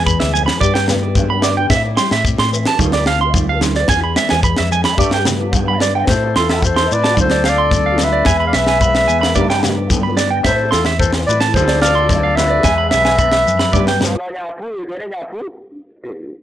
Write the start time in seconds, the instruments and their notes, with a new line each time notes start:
Already playing: fingered electric bass E2, nylon-string guitar E3 G#3 B3 G#4
0.06 nylon-string guitar E2, clean electric guitar B5, kick, shekere
0.20 fingered electric bass D2, clean electric guitar E5, snare
0.34 nylon-string guitar F2, clean electric guitar G#5, shekere
0.46 clean electric guitar B5, snare
0.61 fingered electric bass G2, nylon-string guitar G2 G4, clean electric guitar D5, kick, muted conga, shekere
0.74 clean electric guitar G5, snare
0.88 nylon-string guitar B3, snare, low conga, shekere
1.15 nylon-string guitar D4, kick, high conga, shekere
1.30 clean electric guitar B5
1.42 nylon-string guitar D3, clean electric guitar D5, snare, muted conga, shekere
1.57 clean electric guitar G5
1.70 fingered electric bass A2, nylon-string guitar A2 E4, clean electric guitar E5, kick, snare, muted conga, shekere
1.97 nylon-string guitar G3, clean electric guitar C6, snare, muted conga, shekere
2.11 fingered electric bass A2, nylon-string guitar A3, clean electric guitar E5, snare
2.25 nylon-string guitar C4, kick, shekere
2.38 fingered electric bass A2, clean electric guitar C6, snare
2.52 nylon-string guitar E3, shekere
2.65 clean electric guitar A5, snare
2.79 fingered electric bass D2, nylon-string guitar F4, muted nylon-string guitar stroke, kick, muted conga, high conga, shekere
2.92 clean electric guitar D5, snare
3.06 nylon-string guitar C4, clean electric guitar F5, snare
3.21 clean electric guitar C6
3.34 nylon-string guitar F4, kick, high conga, shekere
3.49 clean electric guitar F5
3.61 nylon-string guitar A3, snare, muted conga, high conga, shekere
3.75 clean electric guitar D5, snare
3.88 fingered electric bass E2, nylon-string guitar E2 G#4, clean electric guitar G#5, kick, snare, muted conga, shekere
4.04 clean electric guitar B5
4.16 nylon-string guitar G#3, clean electric guitar E5, snare, muted conga, shekere
4.29 fingered electric bass E2, clean electric guitar G#5, snare
4.43 nylon-string guitar E2, clean electric guitar B5, kick, shekere
4.57 fingered electric bass F2, clean electric guitar E5, snare
4.71 nylon-string guitar F2, clean electric guitar G#5, shekere
4.84 clean electric guitar B5, snare
4.97 nylon-string guitar G2 G4, fingered electric bass G2, clean electric guitar D5, kick, muted conga, shekere
5.11 clean electric guitar G5, snare
5.25 nylon-string guitar B3, snare, low conga, shekere
5.53 nylon-string guitar D4, kick, high conga, shekere
5.68 clean electric guitar B5
5.80 nylon-string guitar D3, clean electric guitar D5, snare, muted conga, shekere
5.95 clean electric guitar G5
6.07 fingered electric bass A2, nylon-string guitar A3 C4 E4, trumpet A4, clarinet C5, muted nylon-string guitar stroke, muted clean electric guitar stroke, kick, snare, muted conga, shekere
6.36 fingered electric bass E2, nylon-string guitar E4, trumpet F4, clarinet A4, clean electric guitar C6, snare
6.49 clean electric guitar E5, snare
6.62 nylon-string guitar A3, trumpet A4, clarinet C5, kick, shekere
6.76 clean electric guitar C6, snare
6.90 fingered electric bass A2, nylon-string guitar C4, clarinet D5, muted conga, shekere
6.95 trumpet B4
7.04 clean electric guitar A5, snare
7.17 fingered electric bass D2, nylon-string guitar D3 C4 F4, kick, muted conga, high conga, shekere
7.21 trumpet A4, clarinet C5
7.30 clean electric guitar D5, snare
7.44 nylon-string guitar F4, clean electric guitar F5, snare, muted conga, shekere
7.49 trumpet A4, clarinet D5
7.58 clean electric guitar C6
7.71 nylon-string guitar A3 C4, kick, snare, high conga, shekere
7.86 clean electric guitar F5
7.98 nylon-string guitar F4, snare, high conga, shekere
8.04 trumpet B4, clarinet E5
8.13 clean electric guitar D5
8.25 fingered electric bass E2, nylon-string guitar E2 G#3 B3 G#4, clean electric guitar G#5, kick, snare, muted conga, shekere
8.40 clean electric guitar B5
8.47 trumpet D5, clarinet F5
8.53 fingered electric bass B1, nylon-string guitar G#4, trumpet B4, clean electric guitar E5, clarinet E5, snare, shekere
8.67 clean electric guitar G#5, snare
8.81 nylon-string guitar E3 G#3, clean electric guitar B5, kick, shekere
8.95 clean electric guitar E5, snare
9.08 fingered electric bass E2, nylon-string guitar B3, clean electric guitar G#5, muted conga, shekere
9.21 clean electric guitar B5, snare
9.35 nylon-string guitar G2 B3 D4 G4, fingered electric bass G2, clean electric guitar D5, kick, muted conga, high conga, low conga, shekere
9.50 clean electric guitar G5, snare
9.63 nylon-string guitar G4, snare, muted conga, low conga, shekere
9.90 nylon-string guitar D3 B3, kick, high conga, shekere
10.03 clean electric guitar B5
10.17 nylon-string guitar D4, clean electric guitar D5, snare, shekere
10.31 clean electric guitar G5
10.44 fingered electric bass A2, nylon-string guitar A2, trumpet A4, clarinet C5, clean electric guitar E5, kick, snare, muted conga, shekere
10.48 nylon-string guitar A3 C4 E4
10.71 fingered electric bass E2, trumpet F4, clarinet A4, clean electric guitar C6, snare, shekere
10.75 nylon-string guitar E4
10.85 clean electric guitar E5, snare
10.99 nylon-string guitar E3 A3, trumpet A4, clarinet C5, kick, shekere
11.13 snare
11.27 fingered electric bass A2, trumpet B4, clarinet D5, muted conga, shekere
11.31 nylon-string guitar C4
11.40 clean electric guitar A5, snare
11.54 fingered electric bass D2, nylon-string guitar D3 C4, trumpet A4, clarinet C5, kick, muted conga, high conga, shekere
11.59 nylon-string guitar F4
11.68 clean electric guitar D5, snare
11.81 nylon-string guitar F4, trumpet A4, clarinet D5, clean electric guitar F5, snare, muted conga, shekere
11.95 clean electric guitar C6
12.09 nylon-string guitar A3 C4, kick, snare, high conga, shekere
12.23 clean electric guitar F5
12.36 nylon-string guitar F4, trumpet B4, clarinet E5, snare, high conga, shekere
12.51 clean electric guitar D5
12.63 fingered electric bass E2, nylon-string guitar E2 G#3 B3 G#4, clean electric guitar G#5, kick, snare, muted conga, shekere
12.78 clean electric guitar B5
12.89 fingered electric bass B1, trumpet B4, clarinet E5, clean electric guitar E5, snare, shekere
12.93 nylon-string guitar G#4
13.05 clean electric guitar G#5, snare
13.19 nylon-string guitar E2, clean electric guitar B5, kick, shekere
13.32 clean electric guitar E5, snare
13.47 nylon-string guitar F2, fingered electric bass F#2, muted conga, shekere
13.59 clean electric guitar B5, snare
13.73 fingered electric bass G2, nylon-string guitar G2 B3 D4 G4, clean electric guitar D5, kick, muted conga, high conga, low conga, shekere
13.87 clean electric guitar G5, snare
14.00 nylon-string guitar G4, snare, muted conga, low conga, shekere
14.13 high conga